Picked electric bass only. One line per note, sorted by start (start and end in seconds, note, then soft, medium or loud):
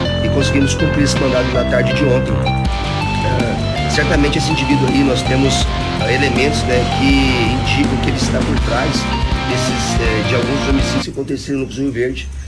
0.06 0.21 F1 loud
0.24 0.39 F1 medium
0.43 0.73 F1 medium
0.80 0.95 F1 medium
0.99 1.14 B1 loud
1.17 1.32 C2 medium
1.36 1.51 C2 medium
1.55 1.69 C2 loud
1.73 1.88 C2 medium
1.92 2.22 C2 medium
2.29 2.43 C2 medium
2.48 2.62 C2 medium
2.66 2.80 G1 medium
2.85 3.00 G1 medium
3.03 3.18 G1 loud
3.22 3.36 G1 medium
3.40 3.70 G1 loud
3.78 3.92 D2 loud
3.97 4.11 C2 medium
4.14 4.29 C2 loud
4.34 4.48 C2 medium
4.52 4.66 C2 medium
4.71 4.85 C2 medium
4.88 5.18 C2 loud
5.25 5.40 C2 medium
5.43 5.58 C2 loud
5.62 5.77 F1 medium
5.80 5.95 F1 medium
5.99 6.14 F1 loud
6.18 6.32 F1 medium
6.36 6.65 F1 loud
6.73 6.87 F1 medium
6.91 7.06 F#1 loud
7.09 7.24 G1 medium
7.28 7.43 G1 medium
7.46 7.61 G1 medium
7.64 7.79 G1 medium
7.83 8.13 G1 medium
8.21 8.36 G1 medium
8.39 8.54 G1 medium
8.58 8.88 C2 medium
8.95 9.25 C2 medium
9.31 9.47 C2 medium
9.50 9.65 C3 medium
9.69 9.84 C2 medium
9.87 10.03 A#1 medium
10.05 10.21 A#1 loud
10.25 10.40 A#1 medium
10.42 10.58 A#1 loud
10.61 10.77 A#1 medium
10.79 11.03 A#1 loud